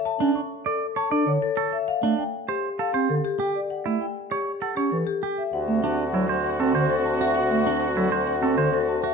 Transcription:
<<
  \new Staff \with { instrumentName = "Marimba" } { \time 6/4 \key a \mixolydian \tempo 4 = 197 a''8 r8 cis'''8 r8 a'8 r8 a''8 a'8 cis''8 a'8 cis'''8 e''8 | f''8 r8 g''8 r8 g'8 r8 f''8 g'8 a'8 g'8 g''8 d''8 | fis''8 r8 g''8 r8 g'8 r8 fis''8 g'8 a'8 g'8 g''8 e''8 | \key d \mixolydian fis''8 e''8 a''8 r8 a'8 r8 fis''8 a'8 c''8 a'8 a''8 e''8 |
fis''8 e''8 a''8 r8 a'8 r8 fis''8 a'8 c''8 a'8 a''8 e''8 | }
  \new Staff \with { instrumentName = "Clean electric guitar" } { \time 6/4 \key a \mixolydian r8 d'8 r4 d''8 r8 cis''8 d''8 r4 a'8 r8 | r8 d'8 r4 c''8 r8 a'8 c''8 r4 g'8 r8 | r8 e'8 r4 cis''8 r8 a'8 cis''8 r4 g'8 r8 | \key d \mixolydian r4 d'8 r8 e'8 c''8 r8 a'8 c''8 r4 fis'8 |
r4 d'8 r8 e'8 c''8 r8 a'8 c''8 r4 fis'8 | }
  \new Staff \with { instrumentName = "Oboe" } { \time 6/4 \key a \mixolydian r1. | r1. | r1. | \key d \mixolydian fis'1.~ |
fis'1~ fis'4. r8 | }
  \new Staff \with { instrumentName = "String section" } { \time 6/4 \key a \mixolydian r1. | r1. | r1. | \key d \mixolydian <c' fis'>1.~ |
<c' fis'>1~ <c' fis'>4. r8 | }
  \new Staff \with { instrumentName = "Bass clarinet" } { \time 6/4 \key a \mixolydian r8 cis'8 r2 r8 d'8 d8 r4. | r8 a8 r2 r8 c'8 d8 r4. | r8 a8 r2 r8 cis'8 e8 r4. | \key d \mixolydian r8 a8 r4 fis8 r4 c'8 d8 r4. |
r8 a8 r4 fis8 r4 c'8 d8 r4. | }
  \new Staff \with { instrumentName = "Bassoon" } { \clef bass \time 6/4 \key a \mixolydian r1. | r1. | r1. | \key d \mixolydian d,1.~ |
d,1. | }
>>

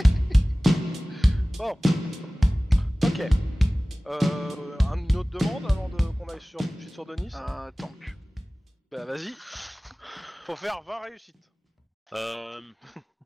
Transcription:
\new DrumStaff \with { instrumentName = "Drums" } \drummode { \time 4/4 \tempo 4 = 101 <hh bd>8 <hh bd>8 <hh sn>8 hh8 <hh bd>8 hh8 <hh sn>8 hh8 | <hh bd>8 <hh bd>8 <hh sn>8 <hh bd>8 <hh bd>8 hh8 <hh sn>8 hh8 | <hh bd>8 <hh bd>8 <hh sn>8 <hh bd>8 <hh bd>8 hh8 <hh sn>8 hh8 | <hh bd>8 <hh bd>8 <hh sn>8 <hh bd>8 <hh bd>8 hh8 <hh sn>8 hh8 |
<hh bd>8 <hh bd>8 <hh sn>8 hh16 sn16 <hh bd>8 hh8 <hh sn>8 sn16 tomfh16 | }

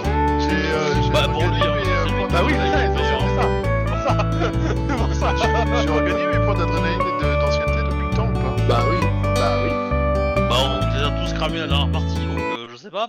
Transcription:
<<
  \new Staff \with { instrumentName = "Pedal steel guitar" } { \time 4/4 \key d \major \tempo 4 = 134 a'2.~ a'8 d''8 | cis''8 b'8 b'8 g'4 a'8 b'8 b'8 | cis''8 e''4. r4. b'8 | a'8 cis''8 d''8 d''4 b'4 cis''8 |
d''2.~ d''8 cis''8 | b'8 d''4. d''4 d''8 e''8~ | e''2. r8 b'8 | }
  \new Staff \with { instrumentName = "Steel-string acoustic guitar" } { \time 4/4 \key d \major << { <a d' fis'>8 a4 d'4 fis'4. | d'8 b4 d'4 g'8 d'8 g'8 | e'8 cis'4 e'4 a'8 e'8 a'8 | d'8 a4 d'4 fis'8 d'8 fis'8 |
d'8 a4 d'4 fis'8 d'8 fis'8 | d'8 a16 b8. d'4 g'8 d'8 g'8 | e'8 cis'4 e'4 a'8 e'8 a'8 | } \\ { d4 fis4 a,4 e8 fis8 | g,4 g2 g4 | a,4 e4 a,4 e4 | d4 fis4 a,4 fis4 |
r4 fis4 a,4 fis4 | g,4 g2 g4 | a,4 e4 a,4 e4 | } >> }
  \new Staff \with { instrumentName = "Fingered electric bass" } { \clef bass \time 4/4 \key d \major d,2 b,,4 a,,4 | g,,4 d,4 cis,4 b,,4 | a,,4 a,,4 b,,4 cis,4 | d,2 a,,2 |
d,4 cis,4 b,,4 a,,4 | g,,2 cis,4 b,,4 | a,,2 e,2 | }
>>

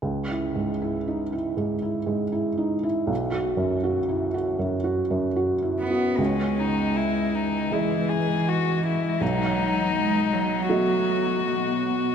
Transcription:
<<
  \new Staff \with { instrumentName = "Felt piano" } { \time 4/4 \key cis \minor \tempo 4 = 79 \tuplet 3/2 { cis,8 e'8 gis,8 e'8 dis'8 e'8 gis,8 e'8 gis,8 e'8 dis'8 e'8 } | \tuplet 3/2 { b,,8 fis'8 fis,8 fis'8 e'8 fis'8 fis,8 fis'8 fis,8 fis'8 e'8 fis'8 } | cis,2 <gis e' dis''>2 | b,,2 <a fis' dis''>2 | }
  \new Staff \with { instrumentName = "Violin" } { \time 4/4 \key cis \minor r1 | r1 | cis'8 dis'8 e'8 dis'8 e'8 gis'8 fis'8 e'8 | dis'2 fis'2 | }
  \new Staff \with { instrumentName = "Ambient pad" } { \time 4/4 \key cis \minor << { r1 | r1 | dis''1~ | dis''1 | } \\ { r1 | r1 | <e gis>1 | <b fis'>1 | } >> }
  \new Staff \with { instrumentName = "Cello" } { \clef bass \time 4/4 \key cis \minor r1 | r2. r8 b8 | gis2 e2 | fis4 gis8 fis2 r8 | }
>>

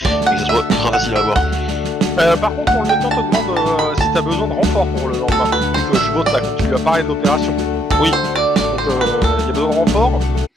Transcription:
<<
  \new Staff \with { instrumentName = "Five-string banjo" } { \time 4/4 \key d \mixolydian \tempo 4 = 92 \tuplet 3/2 { d''8 fis''8 e''8 d''8 fis''8 e''8 } fis''4. r8 | \tuplet 3/2 { fis''8 g''8 a''8 b''8 a''8 b''8 } a''4. r8 | \tuplet 3/2 { a'8 b'8 c''8 } e''8 d''2 r8 | \tuplet 3/2 { a'8 c''8 d''8 d''8 c''8 b'8 } a'4. r8 | }
  \new Staff \with { instrumentName = "Twelve-string acoustic guitar" } { \time 4/4 \key d \mixolydian <d a d' fis' a'>8 <a d' fis' a'>8 <d a d' fis' a'>16 <d' fis' a'>16 <a d' fis' a'>16 <d' fis' a'>8. <a d' fis' a'>8 <d a d' fis' a'>8 <a d' fis' a'>16 <d' fis' a'>16 | <d a d' fis' a'>8 <a d' fis' a'>8 <d a d' fis' a'>16 <d' fis' a'>16 <a d' fis' a'>16 <d' fis' a'>8. <a d' fis' a'>8 <d a d' fis' a'>8 <a d' fis' a'>16 <d' fis' a'>16 | <d a d' fis' a'>8 <a d' fis' a'>8 <d a d' fis' a'>16 <d' fis' a'>16 <a d' fis' a'>16 <d' fis' a'>8. <a d' fis' a'>8 <d a d' fis' a'>8 <a d' fis' a'>16 <d' fis' a'>16 | <d a d' fis' a'>8 <a d' fis' a'>8 <d a d' fis' a'>16 <d' fis' a'>16 <a d' fis' a'>16 <d' fis' a'>8. <a d' fis' a'>8 <d a d' fis' a'>8 <a d' fis' a'>16 <d' fis' a'>16 | }
  \new Staff \with { instrumentName = "Steel-string acoustic guitar" } { \time 4/4 \key d \mixolydian << { r4 a4 a8 d'8 fis'8 a8 | r4 a4 a8 d'8 fis'8 a8 | r4 a4 a8 d'8 fis'8 a8 | r4 a4 a8 d'8 fis'8 a8 | } \\ { d,8 d4 d2~ d8 | d,8 d4 d2~ d8 | d,8 d4 d2~ d8 | d,8 d4 d2~ d8 | } >> }
  \new Staff \with { instrumentName = "Upright bass" } { \clef bass \time 4/4 \key d \mixolydian d,4 a,,4 d,4 d,4 | d,4 a,,4 d,4 d,4 | d,4 a,,4 d,4 d,4 | d,4 a,,4 d,4 c,4 | }
  \new DrumStaff \with { instrumentName = "Drums" } \drummode { \time 4/4 <bd sn>16 sn16 sn16 sn16 sn8 sn8 <bd sn>16 sn16 sn16 sn16 sn16 sn16 sn8 | <bd sn>16 sn16 sn8 sn8 sn8 <bd sn>16 sn16 sn8 sn8 sn16 sn16 | <bd sn>16 sn16 sn16 sn16 sn8 sn16 sn16 <bd sn>16 sn16 sn8 sn16 sn16 sn8 | <bd sn>16 sn16 sn8 sn8 sn16 sn16 <bd sn>16 sn16 sn16 sn16 sn8 sn16 sn16 | }
>>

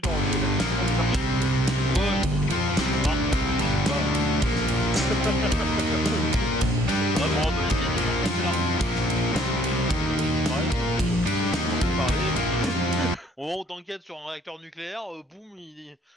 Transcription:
<<
  \new Staff \with { instrumentName = "Distorted electric guitar" } { \clef bass \time 4/4 \key bes \major \tempo 4 = 110 <g, d g>4 <bes, f bes>4 <c g c'>4. <g d' g'>8 | <g, d>8 <f c' f'>8 <c g c'>8 <d a d'>8 <c g c'>8 <g, d g>8 <d a d'>4 | <bes, f bes>4 <c g c'>4 <ees bes ees'>4. <bes f' bes'>8 | <bes, f>8 <g d' g'>8 <ees bes ees'>8 <f c' f'>8 <ees bes ees'>8 <bes, f bes>8 <f c' f'>4 |
<bes, f bes>4 <c g c'>4 <ees bes ees'>4. <bes f' bes'>8 | <bes, f>8 <g d' g'>8 <ees bes ees'>8 <f c' f'>8 <ees bes ees'>8 <bes, f bes>8 <f c' f'>4 | }
  \new Staff \with { instrumentName = "Overdriven electric guitar" } { \clef bass \time 4/4 \key bes \major <g, d g>4 <bes, f bes>4 <c g c'>4. <g d' g'>8 | <g, d>8 <f c' f'>8 <c g c'>8 <d a d'>8 <c g c'>8 <g, d g>8 <d a d'>4 | <bes, f bes>4 <c g c'>4 <ees bes ees'>4. <bes f' bes'>8 | <bes, f>8 <g d' g'>8 <ees bes ees'>8 <f c' f'>8 <ees bes ees'>8 <bes, f bes>8 <f c' f'>4 |
<bes, f bes>4 <c g c'>4 <ees bes ees'>4. <bes f' bes'>8 | <bes, f>8 <g d' g'>8 <ees bes ees'>8 <f c' f'>8 <ees bes ees'>8 <bes, f bes>8 <f c' f'>4 | }
  \new Staff \with { instrumentName = "Fingered electric bass" } { \clef bass \time 4/4 \key bes \major g,,4 bes,,4 c,4. g,8 | g,,8 f,8 c,8 d,8 c,8 g,,8 d,4 | bes,,4 c,4 ees,4. bes,8 | bes,,8 g,8 ees,8 f,8 ees,8 bes,,8 f,4 |
bes,,4 c,4 ees,4. bes,8 | bes,,8 g,8 ees,8 f,8 ees,8 bes,,8 f,4 | }
  \new DrumStaff \with { instrumentName = "Drums" } \drummode { \time 4/4 <bd cymr>8 cymr8 <cymr sn>8 cymr8 <bd cymr>8 cymr8 <cymr sn>8 <bd cymr>8 | <bd cymr>8 cymr8 <cymr sn>16 sn16 <bd cymr>8 <bd cymr>8 cymr8 <cymr sn>8 cymr8 | <bd cymr>16 sn16 cymr8 <cymr sn>16 sn16 cymr8 <bd cymr>8 cymr8 <cymr sn>8 <bd cymr>8 | <bd cymr>8 cymr8 <cymr sn>16 sn16 <bd cymr>8 <bd cymr>8 cymr8 <cymr sn>8 cymr8 |
<bd cymr>16 sn16 cymr8 <cymr sn>8 cymr8 <bd cymr>8 cymr8 <cymr sn>8 <bd cymr>8 | <bd cymr>8 cymr8 <cymr sn>16 sn16 <bd cymr>8 <bd cymr>8 cymr8 <cymr sn>8 cymr8 | }
>>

